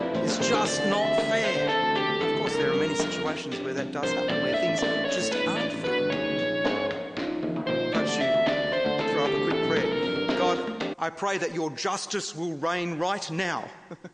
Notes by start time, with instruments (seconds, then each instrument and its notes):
Already playing: string section C3 F3 G3 E4, tine electric piano F3 C4 E4 A4
0.01 tine electric piano B4, muted fretless electric bass stroke
0.13 fretless electric bass A1, tine electric piano C5, closed hi-hat, high conga
0.27 snare, high conga
0.39 fretless electric bass A1, tine electric piano F3 C4 E4 G4, lead electric guitar C5, mid tom, low conga
0.53 snare, low conga
0.65 fretless electric bass D2, tine electric piano E3 C4 D4 G4, lead electric guitar D5, kick, closed hi-hat
0.79 fretless electric bass D3
0.91 lead electric guitar E5, closed hi-hat
1.04 fretless electric bass D2
1.17 fretless electric bass D2, snare, closed hi-hat
1.43 lead electric guitar C5, closed hi-hat
1.56 fretless electric bass D3
1.68 tine electric piano E3 C4 D4 A4, lead electric guitar A4, muted fretless electric bass stroke, closed hi-hat
1.82 fretless electric bass D2
1.95 lead electric guitar G4, closed hi-hat
2.09 fretless electric bass D2
2.21 tine electric piano E3 C4 D4 E4, lead electric guitar A4, kick, closed hi-hat
2.34 fretless electric bass D2
2.46 fretless electric bass C2, tine electric piano F3 C4 D4 A#4, lead electric guitar A#4, kick, closed hi-hat
2.73 fretless electric bass G2, closed hi-hat
2.98 fretless electric bass F2, snare, closed hi-hat
3.25 snare, closed hi-hat
3.52 tine electric piano F3 C4 D4 G4, closed hi-hat
3.77 fretless electric bass C2, closed hi-hat
3.90 muted fretless electric bass stroke
4.03 fretless electric bass C2, tine electric piano F3 C4 D4 A#4, lead electric guitar C5, kick, closed hi-hat
4.17 muted fretless electric bass stroke
4.28 fretless electric bass A1, tine electric piano G3 B3 D4 A4, lead electric guitar D5, kick, closed hi-hat
4.42 fretless electric bass A2
4.54 lead electric guitar E5, closed hi-hat
4.68 fretless electric bass A1
4.79 fretless electric bass A1, lead electric guitar D5, snare, closed hi-hat
5.05 lead electric guitar C#5, closed hi-hat
5.09 snare
5.21 fretless electric bass A2
5.32 tine electric piano G3 B3 D4 E4, lead electric guitar B4, muted fretless electric bass stroke, closed hi-hat
5.46 fretless electric bass A1
5.56 lead electric guitar D5
5.60 closed hi-hat
5.72 fretless electric bass A1
5.84 tine electric piano G3 B3 D4 F#4, lead electric guitar B4, kick, closed hi-hat
5.99 fretless electric bass G1
6.10 fretless electric bass D#2, tine electric piano F3 C#4 D#4 G#4, lead electric guitar C#5, kick, closed hi-hat
6.38 fretless electric bass A#1, closed hi-hat
6.65 fretless electric bass G#2, snare, closed hi-hat
6.91 kick, closed hi-hat
7.17 tine electric piano F3 C#4 D#4 F4, kick, snare
7.43 fretless electric bass D#2, high tom
7.56 muted fretless electric bass stroke, mid tom
7.67 fretless electric bass D#2, tine electric piano F3 C#4 D#4 F4, lead electric guitar C5, mid tom
7.83 muted fretless electric bass stroke
7.94 fretless electric bass D2, tine electric piano E3 C4 D4 G4, lead electric guitar D5, kick, closed hi-hat, high conga
8.08 fretless electric bass D3
8.21 lead electric guitar E5, closed hi-hat
8.34 fretless electric bass D2, low conga
8.47 fretless electric bass D2, lead electric guitar D5, snare, closed hi-hat
8.72 lead electric guitar C5, closed hi-hat
8.85 fretless electric bass D3, high conga
8.98 tine electric piano E3 C4 D4 E4, lead electric guitar A4, muted fretless electric bass stroke, snare, closed hi-hat, low conga
9.11 fretless electric bass D2
9.24 lead electric guitar G4, closed hi-hat
9.38 fretless electric bass D2, low conga
9.50 tine electric piano E3 C4 D4 E4, lead electric guitar A4, kick, closed hi-hat, low conga
9.63 fretless electric bass B1
9.76 fretless electric bass C2, tine electric piano F3 C4 D4 A#4, lead electric guitar A#4, kick, closed hi-hat, high conga
9.85 lead electric guitar A4
9.92 lead electric guitar A#4
10.02 fretless electric bass G2, closed hi-hat
10.16 low conga
10.28 fretless electric bass F2, snare, closed hi-hat
10.55 closed hi-hat
10.67 high conga
10.80 tine electric piano F3 C4 D4 G4, closed hi-hat, low conga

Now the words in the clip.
It's just not fair. And of course, there are many situations where that does happen, where things just aren't fair. Perhaps you throw up a quick prayer God, I pray that your justice will reign right now.